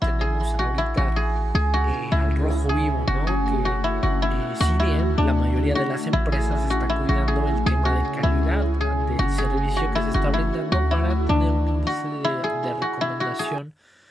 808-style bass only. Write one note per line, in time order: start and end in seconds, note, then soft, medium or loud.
0.02 0.93 A1 loud
0.97 1.52 A1 loud
1.55 1.91 C#2 loud
2.12 3.04 C#2 loud
3.07 3.99 F#1 loud
4.03 4.40 F#1 loud
4.60 5.15 D2 loud
5.18 5.73 D2 loud
6.13 7.05 A1 loud
7.09 7.64 A1 loud
7.66 8.03 C#2 loud
8.23 9.15 C#2 loud
9.19 10.11 F#1 loud
10.14 10.51 F#1 loud
10.72 11.27 D2 loud
11.29 11.84 D2 loud